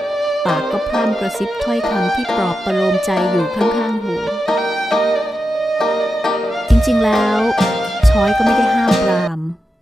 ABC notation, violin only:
X:1
M:3/4
L:1/16
Q:"Swing" 1/4=136
K:Eb
V:1 name="Violin"
d4 c2 d2 e2 f2 | B2 d2 e g3 f4 | e2 d4 c2 B3 z | B2 d2 e g3 e2 d/2 e/2 d |
e8- e2 f2 | [K:Cm] e4 f2 g2 f4 | e2 g6 e3 z |]